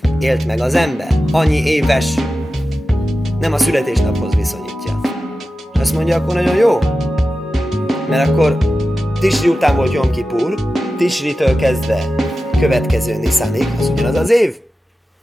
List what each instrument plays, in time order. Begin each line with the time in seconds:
0.03 fretless electric bass D#2, fm electric piano D#3 G#3 A#3 C#4 G#4, kick, closed hi-hat
0.23 closed hi-hat
0.40 closed hi-hat
0.58 closed hi-hat
0.74 snare, closed hi-hat
1.10 fretless electric bass C#2, fm electric piano D#3 G#3 A#3 C#4 F#4, kick, closed hi-hat
1.29 closed hi-hat
1.46 fretless electric bass D#2, kick, closed hi-hat
1.82 fretless electric bass D#2, fm electric piano D#3 G#3 A#3 C#4 A#4, kick, snare, closed hi-hat
2.01 closed hi-hat
2.18 snare, closed hi-hat
2.54 fretless electric bass C#2, closed hi-hat
2.72 closed hi-hat
2.88 fretless electric bass G#1, fm electric piano F#3 G#3 B3 D#4 G#4, ambient pad G#4 F#5 B5 D#6, kick, closed hi-hat
3.08 closed hi-hat
3.25 closed hi-hat
3.43 closed hi-hat
3.61 snare, closed hi-hat
3.96 fretless electric bass F#1, fm electric piano F#3 G#3 B3 D#4 G#4, kick, closed hi-hat
4.15 closed hi-hat
4.32 fretless electric bass D#2, kick, closed hi-hat
4.68 closed hi-hat
4.87 fretless electric bass G#1, closed hi-hat
5.04 snare, closed hi-hat
5.40 ambient pad C#5 A#5, closed hi-hat
5.59 closed hi-hat
5.75 fretless electric bass D#2, fm electric piano D#3 G#3 A#3 C#4 G#4, kick, closed hi-hat
5.94 closed hi-hat
6.12 closed hi-hat
6.30 closed hi-hat
6.46 snare, closed hi-hat
6.81 fretless electric bass C#2, fm electric piano D#3 G#3 A#3 C#4 F#4, kick, closed hi-hat
7.00 closed hi-hat
7.18 kick, closed hi-hat
7.54 kick, snare, closed hi-hat
7.72 fretless electric bass G#2, closed hi-hat
7.89 snare, closed hi-hat
8.08 fm electric piano D#3 G#3 A#3 C#4 G#4
8.24 fretless electric bass D#2, fm electric piano D#3 G#3 A#3 C#4 G#4, closed hi-hat
8.43 closed hi-hat
8.60 fretless electric bass G#1, fm electric piano F#3 G#3 B3 D#4 G#4, ambient pad F#4 B4 G#5, kick, closed hi-hat
8.80 closed hi-hat
8.97 closed hi-hat
9.16 closed hi-hat
9.33 snare, closed hi-hat
9.67 fretless electric bass F#1, fm electric piano F#3 G#3 B3 D#4 G#4, kick, closed hi-hat
9.86 closed hi-hat
10.03 fretless electric bass D#2, kick, closed hi-hat
10.39 closed hi-hat
10.58 fretless electric bass G#1, closed hi-hat
10.76 snare, closed hi-hat
11.10 ambient pad G#4 C#5 A#5, closed hi-hat
11.29 closed hi-hat
11.46 fretless electric bass D#2, fm electric piano D#3 G#3 A#3 C#4 G#4, kick, closed hi-hat
11.65 closed hi-hat
11.83 closed hi-hat
12.01 closed hi-hat
12.19 snare, closed hi-hat
12.37 closed hi-hat
12.53 fretless electric bass C#2, fm electric piano D#3 G#3 A#3 C#4 F#4, kick, closed hi-hat
12.73 closed hi-hat
12.90 kick, closed hi-hat
13.07 closed hi-hat
13.26 kick, snare, closed hi-hat
13.44 fretless electric bass G#2, closed hi-hat
13.61 fretless electric bass A#1, snare, closed hi-hat
13.79 fm electric piano D#3 G#3 A#3 C#4 G#4, closed hi-hat
13.97 fretless electric bass C#2, fm electric piano D#3 G#3 A#3 C#4 G#4, closed hi-hat
14.15 fretless electric bass D#2, closed hi-hat